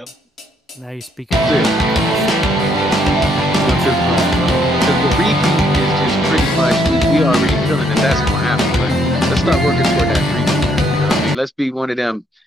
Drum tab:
CC |--------|--------|--------|--------|
HH |x-x-x-x-|o-o-o-o-|o-o-o-o-|o-o-o-o-|
SD |--------|--o---o-|--o---o-|--o---o-|
BD |--------|o--oo--o|---oo--o|---oo---|

CC |--------|x-------|--------|--------|
HH |o-o-o---|--o-o-o-|o-o-o-o-|o-o-o-o-|
SD |--o---oo|--o---o-|--o---o-|--o---o-|
BD |o--oo---|o--oo--o|---oo--o|---oo--o|

CC |--------|
HH |o-o-o-o-|
SD |--o---oo|
BD |o--oo---|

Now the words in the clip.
Yep. Now you're speaking my That's it. language. That's You know, because bright. let's go. because the repeat is just pretty much we we already feeling that that's going to happen. Let let's start working toward that three P. You know, what I mean, let's be one of them